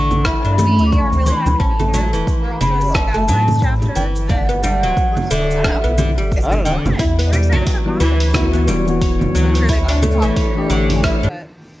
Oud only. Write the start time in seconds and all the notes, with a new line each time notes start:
Already playing: D3
0.25 E4
0.45 D4
0.59 A3
1.26 E3
1.60 C#4
1.80 A3
1.94 F#3
2.13 E3
2.61 C#3
2.94 C#4
3.14 A3
3.28 F#3
3.95 E3
4.30 D4
4.49 B3
4.64 G3
4.83 F#3
5.31 D3
5.65 D4
5.84 B3
5.98 D3
6.18 G3
6.65 D3
6.99 E4
7.19 B3
7.33 G3
7.53 F#3
8.00 E3
8.34 E4
8.53 B3
8.68 G3
9.35 F#3
9.69 E4
9.88 D4
10.03 A3
10.22 E3
10.70 D3
11.04 E4
11.23 D4